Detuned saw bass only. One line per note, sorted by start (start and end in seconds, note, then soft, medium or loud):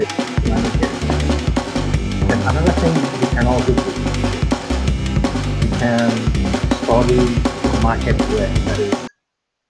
0.45 0.62 G1 loud
1.01 1.37 D2 loud
1.75 2.20 G1 medium
2.22 2.50 G2 medium
2.49 2.84 D2 loud
3.41 3.57 C2 loud
3.96 4.31 G1 loud
4.69 5.14 C2 medium
5.16 5.42 G1 medium
5.43 5.78 G1 loud
6.35 6.51 C2 loud
6.90 7.25 G1 loud
7.64 8.09 C2 medium
8.10 8.36 G1 medium
8.37 8.73 G1 loud